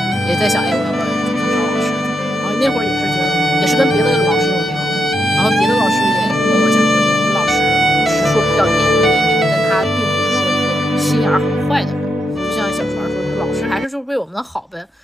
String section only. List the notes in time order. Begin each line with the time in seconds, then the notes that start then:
Already playing: G3
0.11 A3 B3
2.62 E3 F#3 D4
5.08 B2 G3 A3
7.47 D2 A2 E3
9.81 G2 D3 B3
12.38 D2 A2 F#3